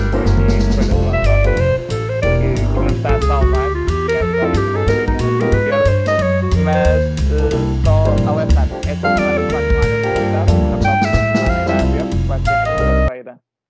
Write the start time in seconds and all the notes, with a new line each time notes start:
Already playing: G1 G3 D4 F4 A#4
0.12 F3 A#3 C#4 D4 E4 F#4 A4 C5, open hi-hat
0.25 F#1 F#3 C#4 E4 A#4, snare
0.37 mid tom
0.48 snare
0.59 snare
0.70 snare
0.81 snare
0.90 F1 G3 A3 D4 F4 G4 A4 C5, kick, crash
1.13 E5
1.22 G1, hi-hat pedal, ride
1.26 D5
1.44 A3 D4 F4 G4 B4 C5, ride
1.56 F1, ride
1.60 C5
1.76 F4, muted upright bass stroke
1.89 A1 G3 D4 F4 A4, hi-hat pedal, ride
2.09 C5
2.22 E1 A#3 D4 E4 G4 A#4 D5, ride
2.42 G3 D4 E4 A#4
2.55 G1, hi-hat pedal, ride
2.76 C4 C#4 F4 G4 C5
2.88 A1, ride
3.07 G3 C#4 F4 A4, kick
3.21 C#2 G#4, hi-hat pedal, ride
3.41 F#4, kick
3.54 D2 G4, ride
3.75 F4
3.87 E2 G4, hi-hat pedal, ride
4.08 A#4, ride
4.20 F2 A4
4.33 A#4
4.42 C4 D4 E4 F4 A4
4.53 G2, hi-hat pedal, ride
4.58 G4
4.72 F#3 B3 D#4 G#4 A4
4.86 G#2 G#3 B3 D#4 F#4 A#4, snare, ride
5.07 D#4, kick
5.19 A#2 F#4, hi-hat pedal, ride
5.40 G#3 B3 D#4 F4 G4 A#4, ride
5.52 G#2 B4, ride
5.72 C#5
5.85 G2 C5, hi-hat pedal, ride
6.05 F#3 C#4 D#4 A#4 D#5, snare, ride
6.18 F#2, ride
6.22 C#5
6.42 F#4
6.51 F2, hi-hat pedal, ride
6.55 A#4
6.72 C5, ride
6.84 D#2, ride
7.17 C#2, hi-hat pedal, ride
7.37 E3 A#3 D4 A4, ride
7.51 C2 G3 A#3 D4 E4 A4, ride
7.84 G1, hi-hat pedal, ride
8.05 G3 A#3 D4 E4 C5, ride
8.16 A#1, ride
8.49 D2, hi-hat pedal, ride
8.69 F3 A3 D4 G4
8.83 F2, ride
9.03 G3 C4 D4 F4 A4 F5
9.16 E2 D5, hi-hat pedal, ride
9.38 A4
9.49 D2 A#4, ride
9.70 kick
9.82 A2, hi-hat pedal, ride
10.02 F3 A#3 D4 G4, ride
10.15 G2 G3 A#3 D4 F4 A4, ride
10.47 F2 G3 A#3 D4 F4 A4, hi-hat pedal, ride
10.59 D2
10.69 A#1
10.80 G2, snare
10.85 G5
11.01 E5, snare
11.13 A2, snare, hi-hat pedal
11.33 F3 A3 E4 G4, snare
11.46 F2 F5, kick, crash
11.66 G3 C4 E4 F4 A4 E5, snare
11.79 C2, hi-hat pedal, ride
12.00 muted upright bass stroke, ride
12.11 F1, ride
12.44 A1 F5, hi-hat pedal, ride
12.65 D3 D#3 C4 A#4 D#5, ride
12.77 C2 G3 C4 D4 D#4 A#4, ride